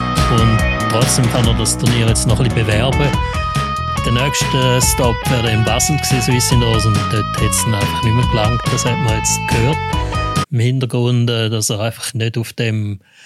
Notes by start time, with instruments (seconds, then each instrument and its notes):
Already playing: picked electric bass B1, overdriven electric guitar B2 D#3 F#3 B3 D#4, clean electric guitar B3 D#4 F#4 C#5, lead electric guitar D#5, glockenspiel D#6
0.15 picked electric bass B1, overdriven electric guitar B2 D#3 F#3 B3, clean electric guitar B3 D#4, kick, closed hi-hat, tambourine
0.17 overdriven electric guitar D#4, clean electric guitar F#4 C#5, snare, tambourine
0.38 picked electric bass B1, overdriven electric guitar B2 D#3 F#3 B3 D#4, clean electric guitar B3 D#4 F#4 C#5, kick, closed hi-hat
0.59 picked electric bass B1, overdriven electric guitar B2 D#3 F#3 B3 D#4, clean electric guitar B3 D#4 F#4 C#5, kick, closed hi-hat
0.80 picked electric bass A2, closed hi-hat
1.01 picked electric bass B1, overdriven electric guitar B2 D#3 F#3 B3 D#4, clean electric guitar B3 D#4 F#4 C#5, snare, closed hi-hat, tambourine
1.23 picked electric bass B1, overdriven electric guitar B2 D#3 F#3 B3 D#4, clean electric guitar B3 D#4 F#4 C#5, snare, closed hi-hat
1.35 snare
1.44 picked electric bass B1, overdriven electric guitar B2 F#3 B3, clean electric guitar B3, kick, closed hi-hat
1.65 picked electric bass B1, overdriven electric guitar B2 F#3, clean electric guitar D#4, closed hi-hat
1.86 picked electric bass B1, overdriven electric guitar B2 F#3 B3, clean electric guitar B3, snare, closed hi-hat, tambourine
2.07 picked electric bass B1, overdriven electric guitar B2 F#3, clean electric guitar D#4, kick, closed hi-hat
2.29 picked electric bass A1, overdriven electric guitar B2 F#3, clean electric guitar F#4, kick, closed hi-hat
2.41 snare
2.49 picked electric bass D#2, overdriven electric guitar B2 F#3 B3, clean electric guitar C#5, closed hi-hat
2.62 snare
2.71 picked electric bass D#2, overdriven electric guitar B2 F#3, clean electric guitar F#4, kick, closed hi-hat
2.92 overdriven electric guitar B2 F#3, clean electric guitar D#4, lead electric guitar A4, kick, closed hi-hat
3.04 snare
3.13 picked electric bass E1, lead electric guitar B4, kick, closed hi-hat
3.33 picked electric bass E1, lead electric guitar D#5, kick, closed hi-hat
3.55 picked electric bass C#2, snare, closed hi-hat, tambourine
3.76 picked electric bass E1, closed hi-hat
3.88 snare
3.97 picked electric bass C#2, lead electric guitar C#5, kick, closed hi-hat
4.19 lead electric guitar B4, closed hi-hat
4.40 picked electric bass B1, snare, closed hi-hat, tambourine
4.61 picked electric bass B1, snare, closed hi-hat
4.83 picked electric bass E1, lead electric guitar A4, kick, closed hi-hat
5.01 lead electric guitar B4, kick, closed hi-hat
5.23 picked electric bass E1, lead electric guitar G#4, snare, closed hi-hat, tambourine
5.45 picked electric bass E1, lead electric guitar F#4, closed hi-hat
5.57 snare
5.67 picked electric bass E1, kick, closed hi-hat
5.88 picked electric bass E1, closed hi-hat
6.10 picked electric bass B1, snare, closed hi-hat, tambourine
6.30 picked electric bass G#1, lead electric guitar A4, closed hi-hat
6.51 picked electric bass A1, lead electric guitar B4, kick, closed hi-hat
6.74 picked electric bass A1, lead electric guitar D#5, kick, closed hi-hat
6.95 picked electric bass F#2, snare, closed hi-hat, tambourine
7.16 picked electric bass A1, closed hi-hat
7.38 picked electric bass F#2, lead electric guitar C#5, kick, closed hi-hat
7.58 lead electric guitar B4, closed hi-hat
7.81 picked electric bass E2, snare, closed hi-hat, tambourine
8.02 picked electric bass E2, closed hi-hat
8.23 picked electric bass A1, lead electric guitar B4, kick, closed hi-hat
8.44 lead electric guitar D#5, kick, closed hi-hat
8.65 picked electric bass A1, lead electric guitar C#5, snare, closed hi-hat, tambourine
8.86 picked electric bass A1, lead electric guitar A4, closed hi-hat
9.08 picked electric bass A1, kick, closed hi-hat
9.29 picked electric bass A1, closed hi-hat
9.51 picked electric bass E2, kick, snare, closed hi-hat, tambourine
9.72 picked electric bass F#1, lead electric guitar A4, closed hi-hat
9.92 picked electric bass G#1, clean electric guitar G#3 D#4 F#4 B4, lead electric guitar B4, kick, closed hi-hat
10.13 picked electric bass G#1, clean electric guitar D#4 F#4 B4, lead electric guitar D#5, kick, closed hi-hat
10.34 picked electric bass F#2, clean electric guitar G#3 D#4 F#4 B4, snare, closed hi-hat, tambourine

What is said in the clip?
Und trotzdem kann er das Turnier jetzt noch ein bisschen bewerben. Der nächste Stop wäre in Basel gewesen, Swissindoors, und dort hat es einfach nicht mehr gelangt. Das hat man jetzt gehört. Im Hintergrund, äh, dass er einfach nicht auf dem